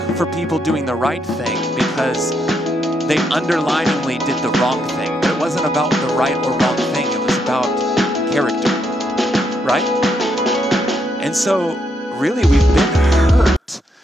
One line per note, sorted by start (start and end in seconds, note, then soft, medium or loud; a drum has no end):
0.00 1.44 F#2 medium
0.00 1.42 E3 medium
0.00 1.42 A3 medium
0.00 1.44 A3 medium
0.00 1.44 B3 medium
0.00 1.44 C#4 medium
0.00 1.45 E4 medium
0.00 0.10 F#4 medium
0.00 1.42 F#4 medium
0.00 1.43 C#5 medium
0.00 1.42 G#5 medium
0.00 1.45 G#5 medium
0.09 1.08 C#4 medium
0.09 high bongo medium
0.44 high bongo soft
0.70 high bongo medium
1.05 high bongo soft
1.29 high bongo medium
1.45 1.79 C#2 medium
1.45 1.95 E3 medium
1.45 1.95 B3 medium
1.45 1.96 C#4 medium
1.45 1.96 D#4 medium
1.45 1.96 G#4 medium
1.45 1.94 B4 loud
1.45 6.91 B4 medium
1.45 6.91 D#6 medium
1.45 closed hi-hat medium
1.55 snare soft
1.55 closed hi-hat soft
1.63 closed hi-hat medium
1.72 closed hi-hat soft
1.80 snare loud
1.80 closed hi-hat medium
1.97 2.31 C#2 medium
1.97 2.12 E3 medium
1.97 2.13 B3 medium
1.97 2.13 C#4 medium
1.97 2.13 D#4 medium
1.97 2.13 G#4 medium
1.97 2.14 A4 medium
1.97 closed hi-hat medium
2.14 2.81 E3 medium
2.14 2.81 B3 medium
2.14 2.81 C#4 medium
2.14 2.82 D#4 medium
2.14 2.67 G#4 medium
2.14 2.82 G#4 medium
2.14 closed hi-hat medium
2.32 3.16 C#2 medium
2.32 closed hi-hat medium
2.32 open hi-hat medium
2.49 snare loud
2.49 closed hi-hat medium
2.66 3.31 E4 medium
2.66 closed hi-hat medium
2.82 3.32 E3 medium
2.82 3.33 B3 medium
2.82 3.33 C#4 medium
2.82 3.33 G#4 medium
2.82 3.33 D#5 medium
2.82 closed hi-hat medium
2.92 closed hi-hat soft
3.00 closed hi-hat medium
3.09 closed hi-hat soft
3.17 snare loud
3.17 closed hi-hat medium
3.27 closed hi-hat soft
3.34 3.68 C#2 medium
3.34 3.50 E3 medium
3.34 3.50 B3 medium
3.34 3.50 C#4 medium
3.34 3.50 D#4 medium
3.34 3.50 G#4 medium
3.34 closed hi-hat medium
3.44 closed hi-hat soft
3.51 4.18 E3 medium
3.51 4.18 B3 medium
3.51 4.18 C#4 medium
3.51 4.19 D#4 medium
3.51 4.19 G#4 medium
3.51 closed hi-hat medium
3.61 closed hi-hat soft
3.68 3.88 C#2 medium
3.68 snare loud
3.68 closed hi-hat medium
3.77 closed hi-hat soft
3.85 4.19 G#1 medium
3.85 snare loud
3.85 closed hi-hat medium
3.86 snare loud
3.86 closed hi-hat medium
3.95 closed hi-hat soft
4.03 closed hi-hat medium
4.20 4.54 C#2 loud
4.20 4.69 E3 medium
4.20 4.70 B3 medium
4.20 4.70 C#4 medium
4.20 4.70 D#4 medium
4.20 4.71 G#4 medium
4.20 4.68 B4 loud
4.20 closed hi-hat medium
4.29 snare soft
4.29 closed hi-hat soft
4.38 closed hi-hat medium
4.47 closed hi-hat soft
4.54 snare loud
4.54 closed hi-hat medium
4.71 5.05 C#2 loud
4.71 4.87 E3 medium
4.71 4.87 B3 medium
4.71 4.87 C#4 medium
4.71 4.87 D#4 medium
4.71 4.87 G#4 medium
4.71 4.77 A4 loud
4.71 closed hi-hat medium
4.88 5.55 E3 medium
4.88 5.55 B3 medium
4.88 5.56 C#4 medium
4.88 5.56 D#4 medium
4.88 5.56 G#4 medium
4.88 5.06 B4 loud
4.88 closed hi-hat medium
5.06 5.91 C#2 medium
5.06 5.57 C#5 loud
5.06 closed hi-hat medium
5.23 snare loud
5.23 closed hi-hat medium
5.40 closed hi-hat medium
5.57 6.07 E3 medium
5.57 6.07 B3 medium
5.57 6.07 C#4 medium
5.57 6.07 D#4 medium
5.57 6.08 G#4 medium
5.57 6.09 B4 loud
5.57 closed hi-hat medium
5.66 closed hi-hat soft
5.74 closed hi-hat medium
5.84 closed hi-hat soft
5.91 snare loud
5.91 closed hi-hat medium
6.01 closed hi-hat soft
6.08 6.42 C#2 loud
6.08 6.24 E3 medium
6.08 6.24 B3 medium
6.08 6.24 C#4 medium
6.08 6.24 D#4 medium
6.08 6.26 G#4 medium
6.08 6.25 G#4 medium
6.08 closed hi-hat medium
6.17 closed hi-hat soft
6.25 6.50 E3 medium
6.25 6.50 B3 medium
6.25 6.50 C#4 medium
6.25 6.51 D#4 medium
6.25 6.51 G#4 medium
6.25 6.60 B4 loud
6.25 closed hi-hat medium
6.35 closed hi-hat soft
6.43 6.71 C#2 medium
6.43 closed hi-hat medium
6.51 6.59 E3 medium
6.51 6.59 B3 medium
6.51 6.59 C#4 medium
6.51 6.60 D#4 medium
6.51 6.60 F#4 medium
6.51 closed hi-hat soft
6.60 6.85 C#5 loud
6.60 snare loud
6.60 closed hi-hat medium
6.69 6.79 E2 medium
6.69 closed hi-hat soft
6.77 6.93 D#2 medium
6.77 snare loud
6.77 closed hi-hat medium
6.86 closed hi-hat soft
6.94 7.44 A3 medium
6.94 7.44 B3 medium
6.94 7.44 C#4 medium
6.94 7.45 E4 medium
6.94 7.45 G#4 medium
6.94 12.39 B4 medium
6.94 7.46 B4 medium
6.94 12.39 G#5 medium
6.94 9.66 E6 loud
6.94 closed hi-hat medium
7.04 snare soft
7.04 closed hi-hat soft
7.11 closed hi-hat medium
7.22 closed hi-hat soft
7.28 snare loud
7.28 closed hi-hat medium
7.45 7.79 F#1 loud
7.45 7.61 A3 medium
7.45 7.61 B3 medium
7.45 7.61 C#4 medium
7.45 7.61 E4 medium
7.45 7.62 G#4 medium
7.45 7.51 A4 medium
7.45 closed hi-hat medium
7.62 8.29 A3 medium
7.62 8.30 B3 medium
7.62 8.30 C#4 medium
7.62 8.30 E4 medium
7.62 8.15 G#4 medium
7.62 8.30 G#4 medium
7.62 closed hi-hat medium
7.80 8.65 F#1 medium
7.80 closed hi-hat medium
7.80 open hi-hat medium
7.97 snare loud
7.97 closed hi-hat medium
8.15 8.79 E4 medium
8.15 closed hi-hat medium
8.31 8.81 A3 medium
8.31 8.81 B3 medium
8.31 8.81 C#4 medium
8.31 8.82 E4 medium
8.31 8.82 G#4 medium
8.31 closed hi-hat medium
8.41 closed hi-hat soft
8.49 closed hi-hat medium
8.57 closed hi-hat soft
8.65 snare loud
8.65 closed hi-hat medium
8.75 closed hi-hat soft
8.83 9.16 F#1 loud
8.83 8.98 A3 medium
8.83 8.98 B3 medium
8.83 8.98 C#4 medium
8.83 8.99 E4 medium
8.83 8.99 G#4 medium
8.83 closed hi-hat medium
8.92 closed hi-hat soft
8.99 9.66 A3 medium
8.99 9.67 B3 medium
8.99 9.67 C#4 medium
8.99 9.67 E4 medium
8.99 9.67 G#4 medium
8.99 closed hi-hat medium
9.10 closed hi-hat soft
9.17 snare loud
9.17 closed hi-hat medium
9.26 closed hi-hat soft
9.34 9.68 C#2 medium
9.34 snare loud
9.34 closed hi-hat medium
9.44 closed hi-hat soft
9.51 closed hi-hat medium
9.68 10.02 F#1 medium
9.68 10.18 A3 medium
9.68 10.18 B3 medium
9.68 10.18 C#4 medium
9.68 10.19 E4 medium
9.68 10.19 G#4 medium
9.68 10.20 B4 loud
9.68 12.41 F#6 loud
9.68 closed hi-hat medium
9.78 snare soft
9.78 closed hi-hat soft
9.85 closed hi-hat medium
9.95 closed hi-hat soft
10.03 snare loud
10.03 closed hi-hat medium
10.20 10.35 A3 medium
10.20 10.35 B3 medium
10.20 10.36 C#4 medium
10.20 10.36 E4 medium
10.20 10.36 G#4 medium
10.20 10.37 A4 medium
10.20 snare loud
10.20 closed hi-hat medium
10.36 11.04 A3 medium
10.36 11.04 B3 medium
10.36 11.04 C#4 medium
10.36 11.04 E4 medium
10.36 11.05 G#4 medium
10.36 10.54 B4 loud
10.36 closed hi-hat medium
10.46 snare loud
10.46 closed hi-hat medium
10.54 11.08 C#5 loud
10.54 closed hi-hat medium
10.63 closed hi-hat medium
10.71 snare loud
10.71 closed hi-hat medium
10.88 snare loud
10.88 closed hi-hat medium
12.42 12.76 C#2 loud
12.42 12.92 E3 medium
12.42 12.93 B3 medium
12.42 12.93 C#4 medium
12.42 12.93 D#4 medium
12.42 12.75 G#4 medium
12.42 12.93 G#4 medium
12.42 13.56 B5 medium
12.42 13.56 D#6 medium
12.42 13.56 E6 loud
12.42 kick loud
12.42 closed hi-hat loud
12.42 closed hi-hat medium
12.42 crash loud
12.52 snare soft
12.52 closed hi-hat soft
12.60 kick medium
12.60 closed hi-hat medium
12.69 closed hi-hat soft
12.69 high bongo medium
12.77 13.13 F#4 medium
12.77 snare loud
12.77 closed hi-hat medium
12.77 closed hi-hat loud
12.87 closed hi-hat soft
12.94 13.28 C#2 loud
12.94 13.10 E3 medium
12.94 13.10 B3 medium
12.94 13.10 C#4 medium
12.94 13.10 D#4 medium
12.94 13.10 G#4 medium
12.94 closed hi-hat medium
13.04 closed hi-hat soft
13.12 13.36 E3 medium
13.12 13.36 B3 medium
13.12 13.36 C#4 medium
13.12 13.37 D#4 medium
13.12 13.44 E4 medium
13.12 13.37 G#4 medium
13.12 closed hi-hat medium
13.12 closed hi-hat loud
13.29 13.56 C#2 medium
13.29 kick loud
13.29 closed hi-hat medium
13.29 open hi-hat medium
13.38 13.45 E3 medium
13.38 13.45 B3 medium
13.38 13.45 C#4 medium
13.38 13.46 D#4 medium
13.38 13.46 F#4 medium
13.46 13.52 F#4 medium
13.46 snare loud
13.46 closed hi-hat loud